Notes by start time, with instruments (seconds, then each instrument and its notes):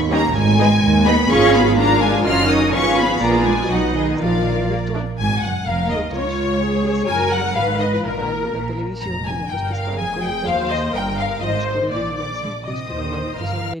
Already playing: double bass section D#2
0.11 cello section A#3, viola section C#4 D#4, violin section G4 D#5 A#5
0.35 double bass section G#1, cello section G#3, violin section G#5
0.59 viola section B3 D#4, violin section G#4 D#5
0.83 double bass section D#2
1.06 viola section B3 D#4, cello section B3, violin section G#4 D#5 B5
1.30 double bass section G#1, cello section C#4, viola section F4 G#4, violin section G#4 F5 C#6
1.54 cello section B3, violin section B5
1.77 cello section A#3, viola section D4 F4, violin section A#4 F5 A#5
2.01 cello section G#3, violin section G#5
2.25 double bass section F#1, viola section C#4 F#4, cello section F4, violin section A#4 D#5 F6
2.49 cello section D#4, violin section D#6
2.73 double bass section G#1, viola section B3 F4, cello section C#4, violin section G#4 F5 C#6
2.97 cello section B3, violin section B5
3.21 double bass section A#1, cello section A#3, viola section B3 F4, violin section G#4 D5 A#5
3.46 cello section G#3, violin section G#5
3.69 double bass section B1, cello section F#3, viola section B3 D#4, violin section F#4 D#5 F#5
3.95 cello section D#3, violin section G#4 D#5
4.20 double bass section A#1, cello section F3, viola section F3 F4, violin section A#4 D5 F5
4.70 viola section A#3
4.94 viola section D4
5.18 double bass section G#1, cello section G#2, violin section G#5
5.43 double bass section F#1, cello section F#2, violin section F#5
5.65 double bass section F1, cello section F2, viola section A#4, violin section F5
5.90 cello section D#2, double bass section D#2, violin section D#5
6.13 double bass section C#2, cello section C#2, viola section F4, violin section C#5
6.60 viola section G#4
7.08 double bass section F#1, cello section F#2, viola section A#4, violin section G#5
7.31 violin section F#5
7.55 double bass section G#1, cello section G#2, viola section B4, violin section F5
7.80 violin section D#5
7.93 violin section B4
8.04 double bass section A#1, cello section A#2, viola section A#4, violin section A#4
8.54 double bass section A#1, cello section A#2
9.01 double bass section F1, cello section F2, violin section A#5
9.25 violin section G#5
9.50 double bass section G1, cello section G2, viola section A#4, violin section G5
9.75 violin section F5
9.98 double bass section F1, cello section F2, viola section G#4, violin section G#5
10.23 violin section G5
10.46 cello section D#2, double bass section D#2, viola section C5, violin section F5
10.70 violin section D#5
10.95 double bass section G1, cello section G2, viola section A#4, violin section G5
11.18 violin section F5
11.42 double bass section G#1, cello section G#2, viola section C5, violin section D#5
11.67 violin section C5
11.90 double bass section A#1, cello section A#2, violin section D5, viola section D5
12.16 violin section D5 D6
12.42 cello section D3
12.66 cello section C3, violin section D#5 D#6
12.90 double bass section D#2, cello section D#3, viola section C5
13.38 double bass section G1, cello section G2, viola section A#4, violin section F5 F6